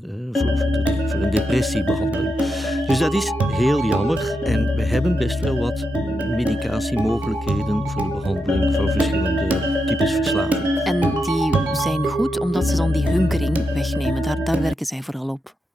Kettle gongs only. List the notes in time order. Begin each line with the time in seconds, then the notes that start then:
0.35 C#4
0.40 C#2
0.87 D4
1.89 D4
2.40 C#4
2.89 D4
3.41 C#3
3.91 D4
4.42 C#4
4.47 C#2
4.93 D4
5.94 D4
6.46 C#4
6.97 D4
7.48 C#3
8.00 D4
8.50 C#4
8.55 C#2
9.01 D4
10.01 D4
10.53 C#4
11.04 D4
11.54 C#3
12.05 D4
12.56 C#4
12.61 C#2
13.08 D4
14.05 D4
14.54 C#4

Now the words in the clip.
Uh, voor, voor, de, voor, een depressiebehandeling. Dus dat is heel jammer. En we hebben best wel wat medicatiemogelijkheden voor de behandeling van verschillende types verslaving. En die zijn goed omdat ze dan die hunkering wegnemen. Daar, daar werken zij vooral op.